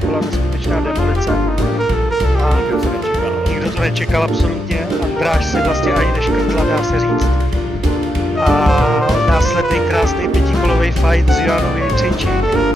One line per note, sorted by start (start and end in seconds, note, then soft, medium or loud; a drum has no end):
0.00 0.22 G2 medium
0.00 0.32 G2 medium
0.00 0.22 F3 medium
0.00 0.23 A#3 medium
0.00 0.20 A#3 medium
0.00 0.20 D4 soft
0.00 0.23 D4 medium
0.00 0.20 F4 soft
0.00 0.20 G4 medium
0.00 0.20 A4 medium
0.00 kick soft
0.00 ride soft
0.21 snare medium
0.32 0.64 C2 medium
0.32 0.53 G2 medium
0.32 0.54 F3 medium
0.32 0.54 A#3 medium
0.32 0.54 D4 medium
0.32 kick soft
0.32 hi-hat pedal medium
0.32 ride medium
0.52 ride soft
0.63 0.82 A#1 medium
0.63 0.84 G2 soft
0.63 0.85 F3 soft
0.63 0.86 A#3 medium
0.63 0.83 A#3 soft
0.63 0.86 D4 medium
0.63 0.83 D4 soft
0.63 0.83 F4 soft
0.63 0.83 G4 soft
0.63 0.83 A4 soft
0.63 kick soft
0.63 ride medium
0.68 0.84 D4 medium
0.83 1.00 D#4 medium
0.83 muted upright bass stroke soft
0.95 1.26 F1 medium
0.95 1.16 G2 medium
0.95 1.17 F3 medium
0.95 1.17 A#3 medium
0.95 1.18 D4 medium
0.95 1.16 F4 medium
0.95 kick soft
0.95 hi-hat pedal medium
0.95 ride medium
1.15 1.31 G4 loud
1.15 ride soft
1.27 1.58 G1 medium
1.27 1.48 G2 soft
1.27 1.48 F3 medium
1.27 1.45 A#3 medium
1.27 1.49 A#3 medium
1.27 1.44 D4 medium
1.27 1.49 D4 medium
1.27 1.44 F4 medium
1.27 1.50 F4 medium
1.27 1.45 G4 medium
1.27 1.45 A4 medium
1.27 kick soft
1.27 ride medium
1.48 1.64 D#4 medium
1.58 1.89 A1 medium
1.58 1.79 G2 medium
1.58 1.80 F3 medium
1.58 1.76 A#3 soft
1.58 1.80 A#3 medium
1.58 1.76 D4 soft
1.58 1.80 D4 medium
1.58 1.76 F4 soft
1.58 1.76 G4 soft
1.58 1.76 A#4 medium
1.58 kick soft
1.58 hi-hat pedal medium
1.58 ride medium
1.62 1.79 G4 medium
1.79 1.95 A#4 loud
1.88 2.08 A#1 medium
1.88 2.10 G2 soft
1.88 2.10 F3 soft
1.88 2.11 A#3 medium
1.88 2.11 D4 medium
1.88 kick soft
1.88 ride medium
1.93 2.10 A4 medium
2.09 2.26 A#4 loud
2.09 muted upright bass stroke soft
2.20 2.51 C2 medium
2.20 2.41 G2 medium
2.20 2.42 F3 medium
2.20 2.42 A#3 medium
2.20 2.42 D4 medium
2.20 kick soft
2.20 hi-hat pedal medium
2.20 ride medium
2.25 2.37 A4 loud
2.35 2.46 G4 medium
2.35 ride soft
2.44 2.56 A4 medium
2.51 2.70 D2 medium
2.51 2.72 G2 medium
2.51 2.73 F3 soft
2.51 2.74 A#3 medium
2.51 2.74 D4 soft
2.51 2.72 A#4 loud
2.51 kick soft
2.51 ride medium
2.71 2.82 A#3 medium
2.71 2.83 D4 medium
2.71 2.88 D4 medium
2.71 2.83 F4 medium
2.71 2.83 G4 medium
2.71 2.83 A4 medium
2.71 muted upright bass stroke soft
2.83 3.13 D#2 medium
2.83 3.04 G2 medium
2.83 3.05 F3 medium
2.83 3.05 A#3 medium
2.83 3.05 D4 medium
2.83 3.03 F4 medium
2.83 kick soft
2.83 hi-hat pedal medium
2.83 ride medium
3.02 3.20 A4 loud
3.02 ride soft
3.14 3.45 F2 medium
3.14 3.35 G2 medium
3.14 3.36 F3 medium
3.14 3.36 A#3 medium
3.14 3.37 D4 medium
3.14 kick soft
3.14 ride medium
3.19 3.68 A#4 medium
3.45 3.66 G2 medium
3.45 3.64 G2 medium
3.45 3.67 F3 medium
3.45 3.67 A#3 medium
3.45 3.67 D4 medium
3.45 kick soft
3.45 hi-hat pedal medium
3.45 ride medium
3.65 muted upright bass stroke soft
3.65 snare medium
3.65 ride soft
3.75 3.97 G2 medium
3.75 4.08 A#2 medium
3.75 3.98 F3 medium
3.75 3.98 A#3 medium
3.75 3.99 D4 medium
3.75 kick soft
3.75 ride medium
3.96 ride medium
4.08 4.29 G2 medium
4.08 4.39 A2 medium
4.08 4.30 F3 medium
4.08 4.30 A#3 medium
4.08 4.30 D4 medium
4.08 kick soft
4.08 hi-hat pedal medium
4.28 4.39 A#3 medium
4.28 4.39 D4 medium
4.28 4.39 F4 medium
4.28 4.39 G4 medium
4.28 4.39 A4 medium
4.28 ride soft
4.39 4.60 G2 medium
4.39 4.70 G2 medium
4.39 4.61 F3 medium
4.39 4.61 A#3 medium
4.39 4.62 D4 medium
4.39 kick soft
4.39 ride medium
4.71 4.89 F2 medium
4.71 4.92 G2 medium
4.71 4.92 F3 medium
4.71 4.93 A#3 medium
4.71 4.93 D4 medium
4.71 kick soft
4.71 hi-hat pedal medium
4.71 ride medium
4.90 5.02 C4 medium
4.90 5.02 D4 medium
4.90 5.02 D#4 soft
4.90 5.01 G4 medium
4.90 5.02 A#4 medium
4.90 muted upright bass stroke soft
4.90 snare soft
4.90 ride soft
5.01 5.33 D#2 medium
5.01 5.23 C3 medium
5.01 5.24 A#3 medium
5.01 5.24 D#4 medium
5.01 5.25 G4 medium
5.01 kick soft
5.01 ride medium
5.16 5.27 A#4 medium
5.26 5.40 D5 medium
5.33 5.64 D2 medium
5.33 5.55 C3 medium
5.33 5.55 A#3 medium
5.33 5.56 D#4 medium
5.33 5.56 G4 medium
5.33 kick soft
5.33 hi-hat pedal medium
5.33 ride medium
5.38 5.56 G5 medium
5.53 5.64 C4 medium
5.53 5.64 D4 medium
5.53 5.64 D#4 medium
5.53 5.64 G4 soft
5.53 5.64 A#4 medium
5.53 5.70 F5 loud
5.53 snare soft
5.65 5.96 C2 medium
5.65 5.86 C3 soft
5.65 5.87 A#3 medium
5.65 5.87 D#4 medium
5.65 5.88 D#5 medium
5.65 kick soft
5.65 ride medium
5.69 5.88 G4 soft
5.83 5.95 C4 medium
5.83 5.95 D4 medium
5.83 5.95 D#4 medium
5.83 5.95 G4 medium
5.83 5.95 A#4 medium
5.83 6.02 D5 loud
5.96 6.27 A#1 medium
5.96 6.17 C3 medium
5.96 6.18 A#3 medium
5.96 6.18 D#4 medium
5.96 6.18 G4 medium
5.96 kick soft
5.96 hi-hat pedal medium
5.96 ride medium
6.00 6.17 C5 medium
6.15 6.33 A4 medium
6.15 ride soft
6.26 6.58 G1 medium
6.26 6.48 G3 medium
6.26 6.74 A#3 medium
6.26 6.74 D4 medium
6.26 6.49 D4 medium
6.26 6.74 F4 medium
6.26 6.50 F4 medium
6.26 6.74 G4 medium
6.26 6.74 A4 medium
6.26 kick soft
6.26 ride medium
6.30 6.50 A#4 medium
6.30 6.44 A#4 loud
6.38 snare soft
6.42 6.53 A4 medium
6.48 snare soft
6.52 6.63 A#4 medium
6.58 6.89 A1 medium
6.58 6.79 G3 medium
6.58 6.80 D4 medium
6.58 6.80 F4 medium
6.58 6.81 A#4 medium
6.58 6.81 C5 medium
6.58 kick soft
6.58 hi-hat pedal medium
6.58 ride medium
6.77 7.53 F4 medium
6.77 ride medium
6.90 7.21 A#1 medium
6.90 7.11 G3 medium
6.90 7.12 D4 medium
6.90 7.12 F4 medium
6.90 7.13 A#4 medium
6.90 kick soft
7.09 7.20 A#3 medium
7.09 7.21 D4 medium
7.09 7.21 F4 medium
7.09 7.21 G4 medium
7.09 7.21 A4 medium
7.21 7.52 C2 medium
7.21 7.43 G3 medium
7.21 7.43 D4 medium
7.21 7.43 F4 medium
7.21 7.44 A#4 medium
7.21 kick soft
7.21 hi-hat pedal medium
7.21 ride medium
7.40 ride medium
7.52 7.63 D2 medium
7.52 10.00 D3 medium
7.52 7.73 G3 medium
7.52 11.24 G3 medium
7.52 10.01 D4 medium
7.52 7.74 D4 medium
7.52 10.00 F4 medium
7.52 7.75 F4 medium
7.52 kick soft
7.52 ride medium
7.56 7.75 A#4 medium
7.63 7.73 A#1 medium
7.73 7.83 G1 medium
7.83 8.14 D#2 medium
7.83 8.05 G3 medium
7.83 8.31 A#3 medium
7.83 8.30 D4 medium
7.83 8.06 D4 medium
7.83 8.31 F4 medium
7.83 8.06 F4 medium
7.83 8.31 G4 soft
7.83 8.31 A4 medium
7.83 kick soft
7.83 hi-hat pedal medium
7.83 ride medium
7.88 8.07 A#4 medium
8.03 ride soft
8.15 8.46 F2 medium
8.15 8.36 G3 medium
8.15 8.37 D4 medium
8.15 8.38 F4 medium
8.15 kick soft
8.15 ride medium
8.19 8.38 A#4 medium
8.36 8.52 D#5 loud
8.46 8.77 G2 loud
8.46 8.68 G3 medium
8.46 8.64 A#3 medium
8.46 8.64 D4 medium
8.46 8.68 D4 medium
8.46 8.64 F4 medium
8.46 8.69 F4 medium
8.46 8.64 G4 medium
8.46 8.64 A4 medium
8.46 8.69 A#4 medium
8.46 kick soft
8.46 hi-hat pedal medium
8.46 ride medium
8.51 8.67 D5 loud
8.66 8.84 C5 loud
8.66 kick medium
8.66 ride soft
8.77 9.08 A#2 medium
8.77 8.98 G3 medium
8.77 8.99 D4 medium
8.77 8.99 F4 medium
8.77 9.00 A#4 medium
8.77 kick soft
8.77 ride medium
8.82 8.99 A#4 loud
9.01 9.16 C5 medium
9.09 9.40 A2 medium
9.09 9.30 G3 medium
9.09 9.30 D4 medium
9.09 9.30 F4 medium
9.09 9.31 A#4 medium
9.09 kick soft
9.09 snare soft
9.09 hi-hat pedal medium
9.09 ride medium
9.14 9.31 D5 loud
9.28 9.47 B4 loud
9.28 kick medium
9.28 ride soft
9.39 9.58 G2 medium
9.39 9.60 G3 soft
9.39 9.61 D4 medium
9.39 9.61 F4 medium
9.39 9.62 A#4 medium
9.39 kick soft
9.39 ride medium
9.45 9.62 C5 loud
9.59 9.77 B4 loud
9.59 muted upright bass stroke soft
9.70 10.02 F2 medium
9.70 9.91 G3 medium
9.70 9.92 D4 medium
9.70 9.92 F4 medium
9.70 9.93 A#4 medium
9.70 kick soft
9.70 hi-hat pedal medium
9.70 ride medium
9.75 9.92 A#4 medium
9.90 10.07 A4 loud
9.90 ride medium
10.00 10.21 D#2 medium
10.00 10.22 D#3 soft
10.00 10.23 A#3 medium
10.00 10.23 C#4 medium
10.00 10.24 G4 medium
10.00 kick soft
10.00 ride medium
10.04 11.27 A#3 medium
10.04 11.27 C#4 medium
10.04 11.27 D#4 medium
10.04 10.23 G4 medium
10.21 10.33 A#3 medium
10.21 10.39 A#3 soft
10.21 10.33 C#4 medium
10.21 10.33 D#4 medium
10.21 10.33 F4 medium
10.21 10.33 G4 medium
10.21 muted upright bass stroke soft
10.33 10.64 C#2 medium
10.33 10.54 D#3 medium
10.33 10.55 A#3 medium
10.33 10.55 C#4 medium
10.33 10.55 G4 medium
10.33 kick soft
10.33 hi-hat pedal medium
10.33 ride medium
10.37 10.57 C#4 medium
10.53 10.66 F4 loud
10.53 snare medium
10.53 ride medium
10.64 10.95 A#1 medium
10.64 10.85 D#3 soft
10.64 10.86 A#3 soft
10.64 10.86 C#4 medium
10.64 10.87 G4 medium
10.64 kick soft
10.64 ride medium
10.68 10.79 G4 medium
10.95 11.27 C2 medium
10.95 11.16 D#3 medium
10.95 11.17 A#3 medium
10.95 11.17 C#4 medium
10.95 11.18 G4 medium
10.95 kick soft
10.95 hi-hat pedal medium
10.95 ride medium
11.27 11.58 D2 medium
11.27 12.52 C3 medium
11.27 11.48 D3 soft
11.27 12.51 F#3 medium
11.27 12.51 A3 medium
11.27 11.45 A3 medium
11.27 11.48 A3 soft
11.27 11.45 C4 medium
11.27 11.49 C4 medium
11.27 11.45 D4 medium
11.27 12.51 D4 medium
11.27 11.45 F#4 medium
11.27 11.49 F#4 medium
11.27 11.45 A4 medium
11.27 11.46 F#5 loud
11.27 kick soft
11.27 ride medium
11.47 11.64 D#5 loud
11.47 snare medium
11.58 11.89 C2 medium
11.58 11.79 D3 medium
11.58 11.80 A3 medium
11.58 11.80 C4 medium
11.58 11.80 F#4 medium
11.58 kick soft
11.58 hi-hat pedal medium
11.58 ride medium
11.62 11.80 D5 medium
11.81 11.95 C#5 loud
11.89 12.01 A1 loud
11.89 12.10 D3 soft
11.89 12.11 A3 medium
11.89 12.11 C4 medium
11.89 12.12 F#4 medium
11.89 kick soft
11.89 ride medium
11.94 12.11 C5 medium
11.99 12.09 F#1 medium
11.99 snare soft
12.09 12.20 D1 medium
12.09 12.26 D#4 medium
12.09 snare soft
12.21 12.52 F#1 loud
12.21 12.42 D3 medium
12.21 12.42 A3 medium
12.21 12.42 C4 medium
12.21 12.43 F#4 medium
12.21 12.42 F#4 medium
12.21 kick soft
12.21 hi-hat pedal medium
12.21 ride medium
12.43 12.57 A4 loud
12.52 12.74 G1 medium
12.52 12.73 G2 medium
12.52 12.74 D3 medium
12.52 12.73 F3 medium
12.52 12.70 G3 medium
12.52 12.74 G3 medium
12.52 12.70 A#3 medium
12.52 12.74 A#3 medium
12.52 12.70 D4 medium
12.52 12.74 D4 medium
12.52 12.70 F4 medium
12.52 12.74 F4 medium
12.52 12.70 A4 medium
12.52 12.73 A#4 loud
12.52 kick soft
12.52 ride medium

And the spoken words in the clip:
byla neskutečná demolice. A, nikdo to nečekal. Nikdo to nečekal absolutně. Andráš si vlastně ani neškrtla, dá se říct. A následný krásný pětikolový fight s Joanou Jejdřejčík,